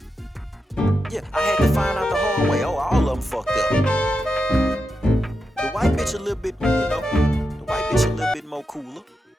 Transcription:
0.77 1.01 G1 medium
0.77 0.87 D3 medium
0.77 0.87 G3 medium
0.77 0.87 A#3 medium
0.77 0.87 D4 medium
0.77 0.87 G4 medium
1.34 1.58 A#4 medium
1.34 1.61 D#5 medium
1.58 1.81 D2 medium
1.58 1.67 D3 medium
1.58 1.67 G3 medium
1.58 1.67 A#3 medium
1.58 1.68 D4 medium
1.58 1.68 G4 medium
1.58 1.66 A#4 medium
1.58 1.67 D5 medium
1.75 1.98 A4 medium
1.75 1.98 C5 medium
2.00 2.12 G4 medium
2.00 2.12 A#4 medium
2.14 2.63 A#4 medium
2.14 2.62 D5 medium
2.37 2.61 G1 soft
2.37 2.54 D3 medium
2.37 2.54 G3 medium
2.37 2.54 A#3 medium
2.37 2.55 D4 medium
2.37 2.55 G4 medium
2.90 3.14 C2 medium
2.90 3.00 C3 medium
2.90 3.00 D#3 medium
2.90 3.00 G3 medium
2.90 3.00 C4 medium
2.90 3.00 G4 medium
3.47 3.70 C5 medium
3.47 3.73 D#5 medium
3.70 3.94 G1 medium
3.70 3.79 C3 medium
3.70 3.79 D#3 medium
3.70 3.80 G3 medium
3.70 3.80 C4 medium
3.70 3.80 G4 medium
3.70 3.78 A#4 medium
3.70 3.79 D5 medium
3.86 4.22 A4 medium
3.86 4.22 C5 medium
4.26 4.74 C5 medium
4.26 4.74 D#5 medium
4.49 4.73 C2 medium
4.49 4.67 C3 medium
4.49 4.67 D#3 soft
4.49 4.67 G3 medium
4.49 4.67 C4 medium
4.49 4.67 G4 medium
5.03 5.26 A1 medium
5.03 5.12 D#3 medium
5.03 5.12 A3 medium
5.03 5.12 C4 medium
5.57 5.69 D#5 medium
5.57 5.69 G5 medium
5.80 6.05 D#2 medium
5.80 5.90 D#3 medium
5.80 5.91 A3 medium
5.80 5.91 C4 medium
5.80 5.90 F5 medium
5.84 5.90 D5 medium
5.98 6.11 C5 medium
5.98 6.09 D#5 medium
6.60 6.84 A1 soft
6.60 6.78 D#3 medium
6.60 6.78 A3 medium
6.60 6.78 C4 medium
6.60 6.87 C5 medium
6.60 6.87 F5 medium
6.90 6.95 C5 medium
6.90 6.96 D#5 medium
7.02 7.27 A4 soft
7.02 7.26 D5 medium
7.11 7.22 D3 medium
7.11 7.22 A3 medium
7.11 7.22 D4 medium
7.11 7.22 F#4 medium
7.16 7.37 D2 medium
7.68 7.93 A4 medium
7.68 7.92 D#5 medium
7.92 8.16 A1 medium
7.92 8.02 D3 medium
7.92 8.02 A3 medium
7.92 8.02 D4 medium
7.92 8.02 F#4 medium
7.92 8.07 A#4 medium
7.92 8.06 D5 medium
8.21 8.34 D5 medium
8.21 8.34 F#5 medium

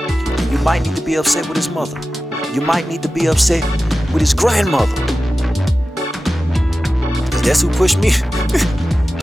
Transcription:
0.00 9.21 D3 medium
0.00 3.28 A3 medium
0.00 0.14 D4 medium
0.00 0.14 F#4 medium
0.00 3.32 F#4 medium
0.00 0.14 A4 medium
0.00 0.14 C#5 medium
0.09 0.34 E4 medium
0.09 kick medium
0.09 cross-stick soft
0.09 open hi-hat medium
0.26 0.82 B1 loud
0.26 0.36 D4 medium
0.26 0.36 F#4 medium
0.26 0.36 A4 medium
0.26 0.36 B4 loud
0.26 closed hi-hat soft
0.38 snare loud
0.38 closed hi-hat medium
0.68 closed hi-hat soft
0.85 0.95 F#2 medium
0.85 closed hi-hat medium
0.97 closed hi-hat medium
1.26 1.40 D4 loud
1.26 1.40 D4 medium
1.26 1.40 F#4 medium
1.26 1.40 A4 medium
1.26 1.40 C#5 loud
1.26 cross-stick medium
1.26 open hi-hat medium
1.43 1.68 D4 medium
1.43 snare soft
1.43 closed hi-hat medium
1.56 snare loud
1.56 closed hi-hat medium
1.85 closed hi-hat soft
2.02 closed hi-hat medium
2.14 closed hi-hat medium
2.32 2.49 D4 medium
2.32 2.49 F#4 medium
2.32 2.49 A4 medium
2.32 2.49 C#5 medium
2.32 cross-stick soft
2.44 2.55 D4 medium
2.44 open hi-hat medium
2.61 2.69 D4 medium
2.61 2.71 D4 medium
2.61 2.71 F#4 medium
2.61 2.71 A4 medium
2.61 2.71 E5 medium
2.73 snare loud
2.73 closed hi-hat medium
3.03 closed hi-hat soft
3.03 high tom medium
3.20 cross-stick soft
3.20 closed hi-hat medium
3.20 mid tom medium
3.32 3.60 B1 loud
3.32 9.21 B3 medium
3.32 9.21 D4 medium
3.32 kick loud
3.32 closed hi-hat medium
3.32 crash medium
3.61 4.05 A1 loud
3.61 3.76 D4 medium
3.61 3.76 F#4 medium
3.61 3.76 A4 medium
3.61 3.75 C#5 loud
3.61 open hi-hat medium
3.79 closed hi-hat medium
3.91 snare loud
3.91 closed hi-hat medium
4.08 4.64 E2 loud
4.08 snare soft
4.20 kick loud
4.20 closed hi-hat soft
4.38 closed hi-hat medium
4.50 4.61 A4 medium
4.50 closed hi-hat medium
4.67 4.84 D4 medium
4.67 4.84 F#4 medium
4.67 4.75 A4 medium
4.67 4.84 A4 medium
4.67 4.84 C#5 medium
4.79 5.05 E4 medium
4.79 kick medium
4.79 cross-stick medium
4.79 open hi-hat medium
4.96 5.52 B1 loud
4.96 5.06 D4 medium
4.96 5.06 F#4 medium
4.96 5.06 A4 medium
4.96 5.06 B4 loud
4.96 closed hi-hat medium
5.09 snare loud
5.09 closed hi-hat medium
5.38 closed hi-hat soft
5.55 5.65 F#2 loud
5.55 closed hi-hat medium
5.67 kick loud
5.67 closed hi-hat medium
5.97 6.11 D4 medium
5.97 6.11 F#4 medium
5.97 6.11 A4 medium
5.97 6.11 C#5 loud
5.97 cross-stick medium
5.97 open hi-hat medium
6.14 snare soft
6.14 closed hi-hat medium
6.26 6.83 E2 loud
6.26 snare loud
6.26 closed hi-hat medium
6.55 7.28 E4 medium
6.55 kick loud
6.55 closed hi-hat soft
6.73 closed hi-hat medium
6.85 7.29 B1 loud
6.85 kick medium
6.85 closed hi-hat medium
7.02 7.20 D4 medium
7.02 7.20 F#4 medium
7.02 7.20 A4 medium
7.02 7.20 C#5 medium
7.02 cross-stick soft
7.15 open hi-hat medium
7.31 7.88 B1 loud
7.31 7.42 D4 medium
7.31 8.13 D4 medium
7.31 7.42 F#4 medium
7.31 7.42 A4 medium
7.31 7.42 B4 loud
7.31 closed hi-hat medium
7.44 snare loud
7.44 closed hi-hat medium
7.73 closed hi-hat soft
7.90 8.01 F#2 medium
7.90 cross-stick soft
7.90 closed hi-hat medium
8.03 8.30 B1 loud
8.03 kick loud
8.03 closed hi-hat medium
8.32 8.76 A1 loud
8.32 8.46 D4 loud
8.32 8.46 F#4 medium
8.32 8.46 A4 medium
8.32 8.46 C#5 loud
8.32 open hi-hat medium
8.49 closed hi-hat medium
8.61 snare loud
8.61 closed hi-hat medium
8.78 9.21 E2 medium
8.78 snare soft
8.91 kick loud
8.91 closed hi-hat soft
9.08 closed hi-hat medium

